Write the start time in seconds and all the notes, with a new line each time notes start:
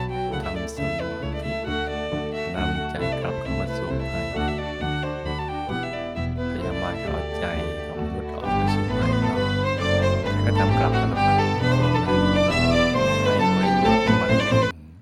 Already playing: B1 B2 D4 F#4 B4
0.10 F#3 F#4 B4 G5
0.28 A3 E4 A4
0.33 C#2 C#3 A3 E4 A4 F#5
0.44 E5
0.55 A3 E4 A4 D5
0.77 C#2 C#3 A3 E4 A4 E5
1.00 A3 E4 A4 B4
1.22 C#2 C#3 A3 E4 A4 C#5
1.34 D5
1.44 A3 E4 A4 E5
1.62 A3 F#4 A4
1.67 D2 D3 A3 F#4 A4 F#5
1.89 A3 F#4 A4 D5
2.11 D2 D3 A3 F#4 A4
2.34 A3 F#4 A4 E5
2.56 D2 D3 A3 F#4 A4 F#5
2.78 A3 F#4 A4
2.97 A3 E4 A4 E5
3.01 C2 C3 A4
3.13 D5
3.23 A3 E4 A4 C5
3.45 C2 C3 A3 E4 A4 E5
3.68 A3 E4 A4 B4
3.90 C2 C3 A3 E4 A4 C5
4.02 E5
4.13 A3 E4 A4
4.31 D4 F#4 A4
4.35 D2 A4 F#5
4.48 E5
4.58 D4 F#4 A4 D5
4.80 D2 D4 F#4 A4 F#5
5.03 D4 F#4 A4 C5
5.25 D2 D4 F#4 A4 B5
5.38 A5
5.48 D4 F#4 A4 G5
5.67 E1 E2 B3 E4 G4
5.71 E2 E4 G4 F#5
5.83 E5
5.93 B3 E4 G4 D5
6.15 E1 E2 B3 E4 G4 E5
6.38 B3 E4 G4 B4
6.58 C2 A3 E4 A4 C5
6.62 A4
6.73 D5
6.84 A3 E4 A4
6.96 E5
7.03 A3 G4 A4 D5
7.07 D2 A3 G4 A4
7.30 A3 G4 A4
7.53 D2 A3 G4 B4
7.65 A4
7.76 A3 G4
7.95 A3 F#4 A4
7.99 D2 A3 F#4 A4
8.22 A3 E4 F#4
8.41 B3 D4 G4 G5
8.45 G1 G2 B3 G4
8.67 A4 A5
8.89 A1 A2 B4 B5
9.01 C5 C6
9.12 B4 B5
9.23 A4 A5
9.34 G1 G2 B4 B5
9.64 C5 C6
9.76 F#1 C4 D4 A4 D5 D6
9.80 F#2 A3 D5
10.02 C5 C6
10.24 G1 G2 B4 B5
10.55 A4 A5
10.70 A1 A2 C4 G4 G5
10.92 F#4 F#5
11.11 B3 D4 G4
11.15 G1 G2 B3 G4 G5
11.38 A4 A5
11.60 E1 E2 D4 B4 B5
11.72 C5 C6
11.83 B4 B5
11.94 A4 A5
12.05 F#1 F#2 D4 B4 B5
12.35 D5 D6
12.46 B3 E4 G4 E5 E6
12.51 E1 E2 E5
12.72 D5 D6
12.94 G1 G2 A3 C5 C6
13.25 B4 B5
13.40 F#1 F#2 B3 A4 A5
13.62 G4 G5
13.80 C4 E4 A4 A5
13.84 A1 A2 C4 A4
14.07 A1 A2 C4 B4 B5
14.29 A1 A2 C4 C5 C6
14.40 D5 D6
14.50 A1 A2 C4 C5 C6
14.62 B4 B5